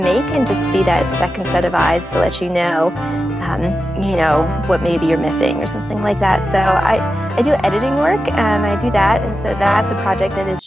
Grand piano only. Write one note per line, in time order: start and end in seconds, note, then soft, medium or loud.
0.00 0.22 D3 loud
0.00 0.22 D4 loud
0.00 0.23 D5 loud
0.29 0.42 F3 medium
0.29 0.42 F4 medium
0.29 0.43 A4 medium
0.45 0.59 D3 medium
0.45 0.59 D4 medium
0.45 0.59 D5 medium
0.61 0.89 F3 medium
0.61 0.89 F4 medium
0.61 0.89 A4 medium
0.95 1.08 C3 medium
0.95 1.09 C4 medium
0.95 1.09 C5 medium
1.11 1.22 C4 medium
1.11 1.22 E4 medium
1.11 1.22 G4 medium
1.45 1.55 C4 loud
1.45 1.56 E4 loud
1.45 1.56 G4 loud
1.78 1.89 C4 medium
1.78 1.89 E4 medium
1.78 1.89 G4 medium
2.12 2.23 C4 loud
2.12 2.23 E4 loud
2.12 2.23 G4 loud
2.62 2.76 D3 medium
2.62 2.76 D4 loud
2.62 2.76 D5 loud
2.80 2.93 F3 medium
2.80 2.93 F4 medium
2.80 2.93 A4 medium
2.96 3.23 D3 medium
2.96 3.23 D4 medium
2.96 3.23 D5 medium
3.29 3.56 F3 medium
3.29 3.56 F4 medium
3.29 3.56 A4 medium
3.63 3.76 E3 medium
3.63 3.76 E4 medium
3.63 3.76 E5 medium
3.79 4.06 E3 medium
3.79 4.07 E4 medium
3.79 4.07 E5 medium
4.13 4.26 G3 medium
4.13 4.26 G4 medium
4.13 4.27 C5 medium
4.30 4.57 E3 medium
4.30 4.57 E4 medium
4.30 4.57 E5 medium
4.63 4.90 G3 medium
4.63 4.90 G4 medium
4.63 4.90 C5 medium
4.96 5.23 D3 medium
4.96 5.23 D4 medium
4.96 5.23 D5 medium
5.29 5.43 D3 loud
5.29 5.43 D4 loud
5.29 5.43 D5 loud
5.46 5.59 F3 medium
5.46 5.60 F4 medium
5.46 5.60 A4 medium
5.62 5.89 D3 medium
5.62 5.90 D4 medium
5.62 5.90 D5 medium
5.96 6.23 F3 medium
5.96 6.24 F4 medium
5.96 6.24 A4 medium
6.29 6.43 E3 loud
6.29 6.43 E4 loud
6.29 6.43 E5 medium
6.46 6.73 E3 medium
6.46 6.74 E4 medium
6.46 6.74 E5 medium
6.80 6.93 G3 medium
6.80 6.94 G4 medium
6.80 6.94 C5 medium
6.97 7.24 E3 medium
6.97 7.24 E4 medium
6.97 7.24 E5 medium
7.30 7.57 G3 medium
7.30 7.57 G4 medium
7.30 7.57 C5 medium
7.63 7.90 D3 medium
7.63 7.90 D4 medium
7.63 7.91 D5 medium
7.97 8.10 D3 medium
7.97 8.10 D4 medium
7.97 8.10 D5 medium
8.13 8.27 F3 medium
8.13 8.27 F4 medium
8.13 8.27 A4 medium
8.29 8.57 D3 medium
8.29 8.57 D4 medium
8.29 8.57 D5 medium
8.63 8.90 F3 medium
8.63 8.90 F4 medium
8.63 8.90 A4 medium
8.96 9.10 E3 loud
8.96 9.10 E4 medium
8.96 9.11 E5 medium
9.14 9.41 E3 medium
9.14 9.41 E4 medium
9.14 9.41 E5 medium
9.47 9.61 G3 medium
9.47 9.61 G4 medium
9.47 9.61 C5 medium
9.64 9.91 E3 medium
9.64 9.91 E4 medium
9.64 9.91 E5 loud
9.97 10.25 G3 medium
9.97 10.24 G4 medium
9.97 10.25 C5 medium
10.30 10.58 D3 loud
10.30 10.58 D4 medium
10.30 10.58 D5 medium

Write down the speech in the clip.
make and just be that second set of eyes to let you know, um, you know, what maybe you're missing or something like that. So I, I do editing work. Um, I do that. And so that's a project that is